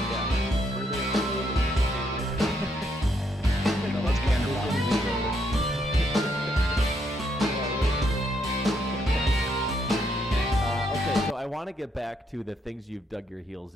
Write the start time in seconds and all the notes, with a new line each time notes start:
Already playing: A#1 A#2 D5
0.10 snare
0.30 C2 C3 E5, kick, snare, open hi-hat
0.49 C2 C3, kick, open hi-hat
0.92 C2 C3, open hi-hat
1.13 snare, open hi-hat
1.56 D#2 D#3, kick, open hi-hat
1.76 C2 C3, kick, open hi-hat
2.18 C2 C3, open hi-hat
2.38 D#2 D#3, snare, open hi-hat
2.82 open hi-hat
3.01 G1 G2, kick, open hi-hat
3.43 G1 G2, kick, open hi-hat
3.65 snare, open hi-hat
4.06 A#1 A#2, kick, open hi-hat
4.26 G1 G2, kick, open hi-hat
4.68 G1 G2 B4, open hi-hat
4.88 A#1 A#2, snare, open hi-hat
5.14 A4
5.32 C#5, open hi-hat
5.51 D2 D3 D5, kick, open hi-hat
5.92 D2 D3, kick, open hi-hat
6.14 F5, snare, open hi-hat
6.56 F2 F3, kick, open hi-hat
6.77 D2 D3 D5, kick, open hi-hat
7.19 D2 D3 C#5, open hi-hat
7.39 C2 C3 C5, snare, open hi-hat
7.62 snare
7.81 D2 D3 D5, kick, snare, open hi-hat
8.02 C2 C3 C5, kick, open hi-hat
8.43 C2 C3, open hi-hat
8.64 snare, open hi-hat
9.06 D#2 D#3 A#4, kick, open hi-hat
9.27 C2 C3, kick, open hi-hat
9.68 C2 C3 D5, open hi-hat
9.88 A#1 A#2 C5, snare, open hi-hat
10.31 C2 C3 G4, kick, open hi-hat
10.52 G1 G2, kick, open hi-hat
10.93 G1 G2, open hi-hat
11.14 snare, open hi-hat